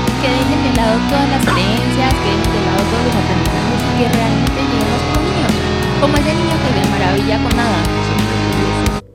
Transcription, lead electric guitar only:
0.10 C#4
0.77 B3
1.11 D#4
1.78 E4
3.05 D#4
3.73 G#3
3.80 B3
4.14 C#4
4.82 G#4
5.51 F#4
6.18 E4
6.64 C#4
7.08 C#4
7.54 D#4

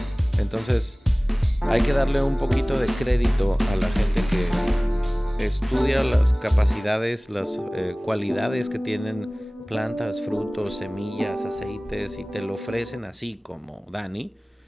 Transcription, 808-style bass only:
Already playing: G1
1.07 D1
1.80 D1
2.52 E1
3.10 E1
3.25 E1
3.97 D1
4.70 D1
5.42 G1
5.78 B1
6.14 B1
6.51 B1

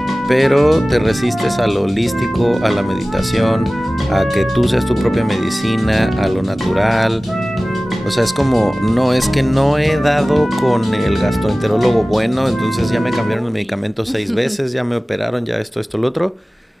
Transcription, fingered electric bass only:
0.42 muted fingered electric bass stroke
0.61 D2
0.75 B1
1.07 A1
1.40 A#1
1.58 A#1
1.91 G#1
2.05 A1
3.03 muted fingered electric bass stroke
3.20 B1
3.36 G1
3.67 muted fingered electric bass stroke
3.86 D2
4.01 C#2
4.34 B1
4.65 C2
5.15 muted fingered electric bass stroke
5.65 muted fingered electric bass stroke
5.83 D2
5.97 B1
6.28 A1
6.62 A#1
6.81 A#1
7.13 G#1
7.28 A1
8.25 muted fingered electric bass stroke
8.42 B1
8.58 G1
9.23 C#2
9.87 C2
10.38 muted fingered electric bass stroke
10.87 muted fingered electric bass stroke
11.04 D2
11.19 B1
11.50 A1
11.84 A#1
12.02 A#1
12.35 G#1
12.49 A1

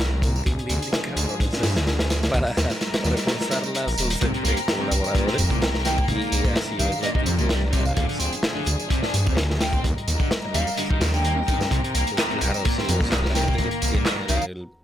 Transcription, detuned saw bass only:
Already playing: C2
0.46 D2
0.70 D2
1.16 D2
1.63 G2
1.76 D2
2.34 D#2
2.57 D#2
3.04 D#2
3.87 A#1
3.98 D#1
4.22 C2
4.45 C2
4.91 C2
5.38 F2
5.50 C2
6.08 C2
6.32 C2
6.79 C2
7.26 F2
7.39 C2
7.97 D2
8.20 D2
8.67 D2
9.14 G2
9.27 D2
9.84 D#2
10.07 D#2
10.54 D#2
11.01 D#2
11.48 G2
11.71 C2
11.95 C2
12.41 C2
12.89 F2
13.01 C2
13.59 C2
13.82 C2
14.29 C2

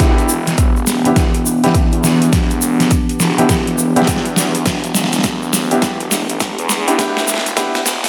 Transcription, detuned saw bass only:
0.00 E1
0.29 E1
0.58 E1
1.16 E1
1.63 A1
1.92 E2
2.33 E1
2.62 E1
3.20 E1
3.49 E1
3.96 E2
4.66 E1
4.95 E1
5.24 E1
5.82 E1
6.30 A1
6.59 E2
6.99 E1
7.28 E1
7.86 E1

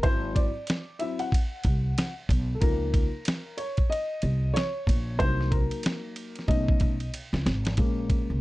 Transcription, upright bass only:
0.04 G#1
1.65 C2
2.29 B1
2.62 C#2
4.23 C2
4.87 A#1
5.20 C2
6.48 B1
6.81 B1
7.33 C#2
7.46 G#1
7.78 A#1
8.30 C2

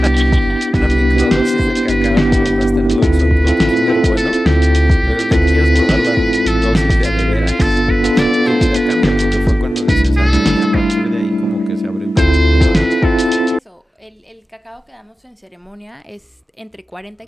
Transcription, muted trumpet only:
Already playing: G4
0.74 B4
1.31 C5
1.89 B4
2.18 G4
3.03 B4
4.17 A4
4.46 G4
5.32 B4
6.47 A4
6.76 G4
7.05 F4
7.33 E4
7.49 F4
7.62 A4
7.90 B4
8.19 D5
8.47 C5
8.76 B4
9.04 G4
9.89 B4
10.17 A4
10.75 F4
12.18 C5
12.76 B4
13.04 A4

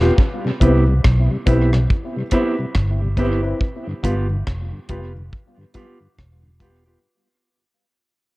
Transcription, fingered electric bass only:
0.62 C2
1.05 B1
1.47 B1
2.76 G1
4.05 G1
4.48 F1
4.90 F1
6.19 E1

